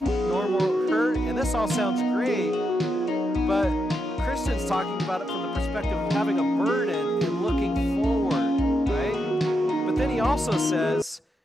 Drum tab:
CC |x-------|--------|--------|--------|
RD |xxxxxxxx|xxxxxxxx|xxxxxxxx|xxxxxxxx|
TB |--x---x-|--x---x-|--x---x-|--x---x-|
SD |--o---o-|--o---o-|--o---o-|--o---o-|
BD |o---oo--|----oo-o|o---oo--|---ooo-o|

CC |--------|
RD |xxxxxxxx|
TB |--x---x-|
SD |--o---o-|
BD |o---oo--|